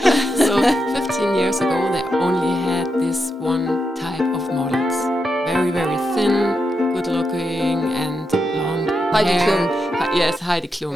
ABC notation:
X:1
M:4/4
L:1/8
Q:"Swing" 1/4=116
K:Fmix
V:1 name="Pedal steel guitar"
z2 [GB]2 [Bd]2 [Gc]2 | [GB]3 z4 z | z2 [FA]2 [Ad] [Ac] [CG]2 | [FA]6 z2 |
z2 [FA]2 [Bd]2 [Ac]2 |]
V:2 name="Steel-string acoustic guitar"
z8 | z8 | z8 | z8 |
G8 |]
V:3 name="Ukulele"
[C=EGB] [CEB] [CEGB] [CEB]2 [CEB] [CEGB]2 | [C=EGB] [CEB] [CEGB] [CEB]2 [CEB] [CEGB]2 | [CFAc] [CFc] [CFAc] [CFc]2 [CFc] [CFAc]2 | [CFAc] [CFc] [CFAc] [CFc]2 [CFc] [CFAc]2 |
[DFAB] [DFA] [DFAB] [DFA]2 [DFA] [DFA]2 |]